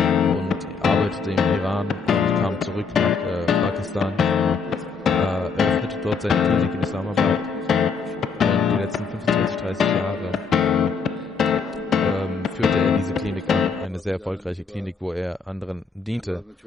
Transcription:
0.00 0.33 F2 medium
0.00 0.32 D#3 medium
0.00 0.32 A3 medium
0.00 0.32 C4 medium
0.33 muted clean electric guitar stroke soft
0.51 muted clean electric guitar stroke soft
0.85 1.02 F2 medium
0.85 1.03 D#3 medium
0.85 1.03 A3 medium
0.85 1.03 C4 medium
1.03 muted clean electric guitar stroke soft
1.38 1.55 F2 medium
1.38 1.55 D#3 medium
1.38 1.56 A3 medium
1.38 1.56 C4 medium
1.56 muted clean electric guitar stroke soft
1.90 muted clean electric guitar stroke soft
2.08 2.43 A#2 medium
2.08 2.43 F3 medium
2.08 2.42 G#3 medium
2.08 2.42 D4 medium
2.43 muted clean electric guitar stroke soft
2.61 muted clean electric guitar stroke soft
2.96 3.13 A#2 medium
2.96 3.13 F3 medium
2.96 3.13 G#3 medium
2.96 3.14 D4 medium
3.14 muted clean electric guitar stroke soft
3.48 3.67 A#2 medium
3.48 3.67 F3 medium
3.48 3.67 G#3 medium
3.48 3.67 D4 medium
3.68 muted clean electric guitar stroke soft
4.01 muted clean electric guitar stroke soft
4.19 4.54 F2 medium
4.19 4.54 D#3 medium
4.19 4.53 A3 medium
4.19 4.53 C4 medium
4.54 muted clean electric guitar stroke medium
4.72 muted clean electric guitar stroke soft
5.06 5.24 F2 medium
5.06 5.24 D#3 medium
5.06 5.24 A3 medium
5.06 5.25 C4 medium
5.25 muted clean electric guitar stroke soft
5.60 5.77 F2 medium
5.60 5.78 D#3 medium
5.60 5.78 A3 medium
5.60 5.78 C4 medium
5.78 muted clean electric guitar stroke soft
6.12 muted clean electric guitar stroke soft
6.30 6.65 F2 medium
6.30 6.64 D#3 medium
6.30 6.64 A3 medium
6.30 6.63 C4 medium
6.65 muted clean electric guitar stroke soft
6.83 muted clean electric guitar stroke soft
7.18 7.34 F2 medium
7.18 7.35 D#3 medium
7.18 7.35 A3 medium
7.18 7.35 C4 medium
7.35 muted clean electric guitar stroke soft
7.70 7.87 F2 medium
7.70 7.88 D#3 medium
7.70 7.88 A3 medium
7.70 7.88 C4 medium
7.88 muted clean electric guitar stroke soft
8.23 muted clean electric guitar stroke soft
8.41 8.76 A#2 medium
8.41 8.76 F3 medium
8.41 8.75 G#3 medium
8.41 8.75 D4 medium
8.76 muted clean electric guitar stroke soft
8.94 muted clean electric guitar stroke soft
9.28 9.46 A#2 medium
9.28 9.46 F3 medium
9.28 9.46 G#3 medium
9.28 9.46 D4 medium
9.47 muted clean electric guitar stroke soft
9.80 9.98 A#2 medium
9.80 9.98 F3 medium
9.80 9.99 G#3 medium
9.80 9.99 D4 medium
9.99 muted clean electric guitar stroke soft
10.34 muted clean electric guitar stroke medium
10.52 10.87 F2 medium
10.52 10.87 D#3 medium
10.52 10.86 A3 medium
10.52 10.86 C4 medium
10.87 muted clean electric guitar stroke soft
11.06 muted clean electric guitar stroke soft
11.40 11.57 F2 medium
11.40 11.57 D#3 medium
11.40 11.58 A3 medium
11.40 11.58 C4 medium
11.58 muted clean electric guitar stroke soft
11.92 12.10 F2 medium
11.92 12.10 D#3 medium
11.92 12.10 A3 medium
11.92 12.11 C4 medium
12.11 muted clean electric guitar stroke soft
12.45 muted clean electric guitar stroke medium
12.63 12.98 F2 medium
12.63 12.97 D#3 medium
12.63 12.97 A3 medium
12.63 12.96 C4 loud
12.97 muted clean electric guitar stroke soft
13.16 muted clean electric guitar stroke soft
13.50 13.66 F2 medium
13.50 13.67 D#3 medium
13.50 13.67 A3 medium
13.50 13.67 C4 medium
13.67 muted clean electric guitar stroke medium

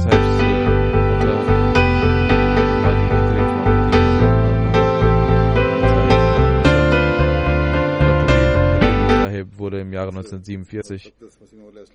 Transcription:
0.00 0.14 G3 soft
0.00 0.14 C4 soft
0.00 0.14 F4 medium
0.00 0.14 C5 medium
0.00 0.14 G5 medium
0.12 0.57 G1 medium
0.12 0.89 G2 medium
0.12 0.32 B3 loud
0.12 0.32 G4 medium
0.12 0.32 A4 loud
0.39 0.59 B3 medium
0.39 0.59 G4 medium
0.39 0.59 B4 medium
0.66 0.89 G1 medium
0.66 0.87 B3 medium
0.66 0.87 G4 medium
0.66 0.87 A4 medium
0.93 1.27 G1 medium
0.93 1.13 B3 medium
0.93 1.14 G4 medium
0.93 1.14 A4 medium
1.20 1.41 B3 medium
1.20 1.41 G4 medium
1.20 1.41 A4 medium
1.48 1.70 G1 medium
1.48 1.68 B3 medium
1.48 1.68 G4 medium
1.48 1.68 A4 medium
1.75 1.98 F1 medium
1.75 1.95 B3 medium
1.75 1.95 G4 loud
1.75 1.95 B4 loud
2.02 2.25 F1 medium
2.02 2.22 B3 medium
2.02 2.22 G4 medium
2.02 2.22 A4 medium
2.29 2.74 G1 medium
2.29 3.07 G2 medium
2.29 2.50 B3 loud
2.29 2.50 G4 medium
2.29 2.50 A4 loud
2.57 2.77 B3 medium
2.57 2.77 G4 medium
2.57 2.77 A4 loud
2.84 3.07 G1 medium
2.84 3.04 B3 medium
2.84 3.04 G4 medium
2.84 3.04 A4 medium
3.10 3.45 G1 medium
3.10 3.31 B3 medium
3.10 3.31 G4 medium
3.10 3.31 A4 medium
3.38 3.59 B3 medium
3.38 3.59 G4 medium
3.38 3.59 A4 medium
3.66 3.88 G1 medium
3.66 3.86 B3 medium
3.66 3.86 G4 medium
3.66 3.86 A4 medium
3.92 4.15 F1 medium
3.92 4.13 B3 loud
3.92 4.13 G4 loud
3.92 4.13 A4 loud
4.19 4.87 A1 medium
4.19 4.97 A2 medium
4.19 6.62 E3 medium
4.19 8.78 A3 medium
4.19 4.63 C4 medium
4.19 8.78 C4 medium
4.19 4.63 G4 medium
4.19 6.62 G4 medium
4.19 4.63 A4 medium
4.74 4.94 C4 loud
4.74 4.94 G4 medium
4.74 4.94 A4 loud
5.01 5.24 A1 medium
5.01 5.22 C4 medium
5.01 5.22 G4 medium
5.01 5.22 A4 medium
5.28 5.62 A1 medium
5.28 5.49 C4 medium
5.28 5.49 G4 medium
5.28 5.49 A4 medium
5.56 5.76 C4 medium
5.56 5.76 G4 medium
5.56 5.76 B4 medium
5.83 6.05 A1 medium
5.83 6.03 C4 medium
5.83 6.03 G4 medium
5.83 6.03 C5 medium
6.10 6.32 A1 medium
6.10 6.30 C4 loud
6.10 6.30 G4 loud
6.10 6.30 A4 loud
6.37 6.60 C2 medium
6.37 6.57 C4 medium
6.37 6.57 G4 medium
6.37 6.58 A4 medium
6.65 7.09 D2 medium
6.65 7.42 D3 medium
6.65 9.25 D3 medium
6.65 6.85 D4 loud
6.65 6.85 F4 loud
6.65 8.80 F4 medium
6.65 6.85 C5 loud
6.92 7.12 D4 medium
6.92 7.12 F4 medium
6.92 7.12 B4 loud
7.19 7.41 D2 medium
7.19 7.39 D4 medium
7.19 7.39 F4 medium
7.19 7.39 C5 medium
7.46 7.79 D2 medium
7.46 7.66 D4 medium
7.46 7.66 F4 medium
7.46 7.66 C5 medium
7.73 7.93 D4 medium
7.73 7.93 F4 medium
7.73 7.93 C5 medium
8.00 8.23 D2 medium
8.00 8.21 D4 medium
8.00 8.21 F4 medium
8.00 8.21 C5 medium
8.28 8.50 C2 medium
8.28 8.48 D4 loud
8.28 8.48 F4 medium
8.28 8.48 C5 loud
8.55 8.77 F1 medium
8.55 8.75 D4 medium
8.55 8.75 F4 medium
8.55 8.75 C5 medium
8.81 9.25 G1 medium
8.81 9.25 G2 medium
8.81 9.09 G3 medium
8.81 9.25 A3 medium
8.81 9.25 B3 medium
8.81 9.02 B3 loud
8.81 9.09 B3 medium
8.81 9.09 D4 medium
8.81 9.25 G4 medium
8.81 9.02 G4 medium
8.81 9.09 G4 medium
8.81 9.02 A4 loud
8.81 9.07 A4 loud
9.09 9.25 B3 loud
9.09 9.25 D4 soft
9.09 9.25 G4 medium
9.09 9.25 G4 soft
9.09 9.25 A4 soft
9.09 9.25 A4 loud

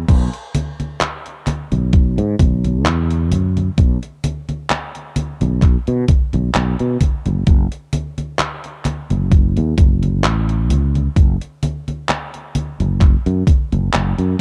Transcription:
0.09 0.28 B1 loud
0.09 kick loud
0.09 closed hi-hat medium
0.09 crash loud
0.09 high conga soft
0.34 closed hi-hat soft
0.55 closed hi-hat loud
0.55 high conga medium
0.80 closed hi-hat soft
0.80 high conga soft
1.01 clap loud
1.01 closed hi-hat medium
1.01 high conga soft
1.26 closed hi-hat soft
1.47 clap soft
1.47 closed hi-hat medium
1.47 high conga medium
1.72 2.20 B1 medium
1.72 closed hi-hat soft
1.72 high conga soft
1.93 kick loud
1.93 closed hi-hat medium
1.93 high conga soft
2.18 2.34 G#2 loud
2.18 closed hi-hat soft
2.39 2.86 B1 medium
2.39 kick loud
2.39 closed hi-hat medium
2.39 high conga medium
2.64 closed hi-hat soft
2.64 high conga soft
2.86 3.32 E2 loud
2.86 clap loud
2.86 closed hi-hat medium
2.86 high conga soft
3.10 closed hi-hat soft
3.32 3.68 F#2 loud
3.32 closed hi-hat loud
3.32 high conga medium
3.57 closed hi-hat soft
3.57 high conga soft
3.78 3.97 B1 loud
3.78 kick loud
3.78 closed hi-hat medium
3.78 high conga soft
4.03 closed hi-hat soft
4.24 closed hi-hat loud
4.24 high conga medium
4.49 closed hi-hat soft
4.49 high conga soft
4.70 clap loud
4.70 closed hi-hat medium
4.70 high conga soft
4.95 closed hi-hat soft
5.16 closed hi-hat loud
5.16 high conga medium
5.41 5.76 B1 loud
5.41 closed hi-hat soft
5.41 high conga soft
5.62 kick loud
5.62 clap soft
5.62 closed hi-hat medium
5.62 high conga soft
5.87 6.04 B2 medium
5.87 closed hi-hat soft
6.08 kick loud
6.08 closed hi-hat loud
6.08 high conga medium
6.33 6.50 B1 loud
6.33 closed hi-hat soft
6.33 high conga soft
6.55 6.74 B1 loud
6.55 clap loud
6.55 closed hi-hat medium
6.55 high conga soft
6.79 6.96 B2 medium
6.79 closed hi-hat soft
7.01 kick medium
7.01 closed hi-hat loud
7.01 high conga medium
7.26 7.42 F#1 medium
7.26 closed hi-hat soft
7.26 high conga soft
7.47 7.66 F#1 loud
7.47 kick loud
7.47 closed hi-hat medium
7.47 high conga soft
7.72 closed hi-hat soft
7.93 closed hi-hat loud
7.93 high conga medium
8.18 closed hi-hat soft
8.18 high conga soft
8.39 clap loud
8.39 closed hi-hat medium
8.39 high conga soft
8.64 closed hi-hat soft
8.85 clap soft
8.85 closed hi-hat medium
8.85 high conga medium
9.10 9.59 F#1 medium
9.10 closed hi-hat soft
9.10 high conga soft
9.32 kick loud
9.32 closed hi-hat medium
9.32 high conga soft
9.57 9.73 D#2 loud
9.57 closed hi-hat soft
9.78 10.24 F#1 medium
9.78 kick loud
9.78 closed hi-hat loud
9.78 high conga medium
10.03 closed hi-hat soft
10.03 high conga soft
10.24 10.70 A1 medium
10.24 clap loud
10.24 closed hi-hat medium
10.24 high conga soft
10.49 closed hi-hat soft
10.70 11.06 C#2 loud
10.70 closed hi-hat loud
10.70 high conga medium
10.95 closed hi-hat soft
10.95 high conga soft
11.16 11.35 F#1 loud
11.16 kick loud
11.16 closed hi-hat medium
11.16 high conga soft
11.41 closed hi-hat soft
11.63 closed hi-hat medium
11.63 high conga medium
11.88 closed hi-hat soft
11.88 high conga soft
12.09 clap loud
12.09 closed hi-hat medium
12.09 high conga soft
12.34 closed hi-hat soft
12.55 closed hi-hat medium
12.55 high conga medium
12.80 13.14 F#1 loud
12.80 closed hi-hat soft
12.80 high conga soft
13.01 kick loud
13.01 clap soft
13.01 closed hi-hat medium
13.01 high conga soft
13.26 13.42 F#2 medium
13.26 closed hi-hat soft
13.47 kick loud
13.47 closed hi-hat medium
13.47 high conga medium
13.72 13.89 F#1 loud
13.72 closed hi-hat soft
13.72 high conga soft
13.93 14.13 F#1 loud
13.93 clap loud
13.93 closed hi-hat medium
13.93 high conga soft
14.18 14.35 F#2 medium
14.18 closed hi-hat soft

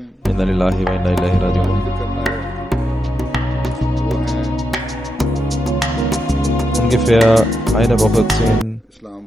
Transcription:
0.25 1.24 F#1 medium
0.25 5.16 C#3 medium
0.25 2.70 F#3 medium
0.25 7.64 C#4 medium
0.25 2.70 F4 medium
0.25 high bongo medium
0.57 shaker medium
0.72 high bongo medium
0.87 finger snap medium
1.03 shaker soft
1.17 high bongo medium
1.33 2.63 F#1 medium
1.33 shaker soft
1.49 shaker soft
1.64 high bongo medium
1.80 shaker medium
1.96 shaker soft
2.11 shaker soft
2.26 finger snap medium
2.26 high bongo medium
2.42 shaker medium
2.57 shaker soft
2.72 3.25 B1 medium
2.72 8.61 B3 medium
2.72 5.18 D#4 medium
2.72 high bongo medium
2.72 shaker soft
2.89 shaker soft
3.04 shaker medium
3.19 high bongo medium
3.19 shaker soft
3.34 3.71 B1 medium
3.34 finger snap medium
3.34 shaker soft
3.50 shaker soft
3.65 high bongo medium
3.65 shaker medium
3.81 5.11 B1 medium
3.81 shaker soft
3.97 shaker soft
4.11 high bongo medium
4.11 shaker soft
4.28 shaker medium
4.43 shaker soft
4.59 shaker soft
4.73 finger snap medium
4.73 high bongo medium
4.73 shaker soft
4.89 shaker medium
5.05 shaker soft
5.19 6.19 C#2 medium
5.19 8.61 D#3 medium
5.19 5.62 G#3 medium
5.19 5.62 B3 medium
5.19 5.63 D#4 medium
5.19 5.63 F4 medium
5.19 7.65 F4 medium
5.19 5.63 A#4 medium
5.19 high bongo medium
5.19 shaker soft
5.36 shaker soft
5.51 shaker medium
5.65 5.77 G#3 medium
5.65 5.77 B3 medium
5.65 5.77 D#4 medium
5.65 5.78 F4 medium
5.65 5.78 C#5 medium
5.65 high bongo medium
5.65 shaker soft
5.82 finger snap medium
5.82 shaker soft
5.95 6.14 G#3 medium
5.95 6.15 B3 medium
5.95 6.15 D#4 medium
5.95 6.15 F4 medium
5.95 6.16 A#4 loud
5.95 shaker soft
6.12 high bongo medium
6.12 shaker medium
6.29 7.58 C#2 medium
6.29 shaker soft
6.41 6.69 G#3 medium
6.41 6.70 B3 medium
6.41 6.70 D#4 medium
6.41 6.71 F4 medium
6.41 6.71 A#4 medium
6.41 shaker soft
6.59 high bongo medium
6.59 shaker soft
6.72 7.16 G#3 medium
6.72 7.16 B3 medium
6.72 7.17 D#4 medium
6.72 7.17 F4 medium
6.72 7.17 B4 medium
6.72 shaker medium
6.91 shaker soft
7.06 shaker soft
7.19 7.62 G#3 medium
7.19 7.63 B3 medium
7.19 7.63 D#4 medium
7.19 7.63 F4 medium
7.19 7.64 A#4 medium
7.19 finger snap medium
7.19 high bongo loud
7.19 shaker soft
7.37 shaker medium
7.52 shaker soft
7.65 8.20 G#1 medium
7.65 8.09 G#3 medium
7.65 8.61 G#3 medium
7.65 8.10 B3 medium
7.65 8.10 D#4 medium
7.65 8.10 F#4 medium
7.65 8.61 F#4 medium
7.65 8.10 A#4 medium
7.65 high bongo medium
7.65 shaker soft
7.84 shaker soft
7.99 shaker medium
8.12 8.24 G#3 medium
8.12 8.24 B3 medium
8.12 8.25 D#4 medium
8.12 8.25 F#4 medium
8.12 8.25 C#5 medium
8.12 high bongo medium
8.12 shaker soft
8.30 8.61 G#1 medium
8.30 finger snap medium
8.30 shaker soft
8.43 8.61 G#3 medium
8.43 8.61 B3 medium
8.43 8.61 D#4 medium
8.43 8.61 F#4 medium
8.43 8.61 A#4 loud
8.43 shaker soft

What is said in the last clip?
Inna lillahi wa inna ilahi. Ungefähr eine Woche, zehn